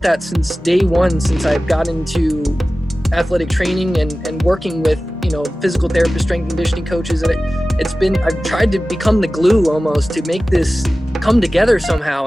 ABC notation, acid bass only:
X:1
M:4/4
L:1/8
Q:1/4=100
K:Fm
V:1 name="Acid bass" clef=bass
C,,3 C,,3 F,,,2 | F,,,3 C,,4- C,,- | C,,3 C,,3 G,,,2 | F,,,3 C,,4- C,,- |
C,,3 C,,3 F,,,2 |]